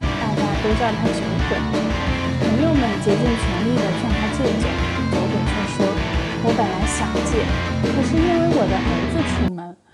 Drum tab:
HH |oooooooo|oooooooo|oooooooo|oooooooo|
SD |--o---o-|--o---o-|--o---o-|--o---o-|
T1 |--------|--------|--------|--------|
T2 |--------|--------|--------|--------|
FT |--------|--------|--------|--------|
BD |o--oo---|o--oo---|o--oo---|o--oo---|

HH |oooooooo|oooooooo|oooo----|
SD |--o---o-|--o---o-|--o-o---|
T1 |--------|--------|-----o--|
T2 |--------|--------|------o-|
FT |--------|--------|-------o|
BD |o--oo---|o--oo---|o--oo---|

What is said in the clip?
大家都叫他酒鬼。朋友们竭尽全力地劝他戒酒，酒鬼却说：“我本来想戒，可是因为我的儿子出门，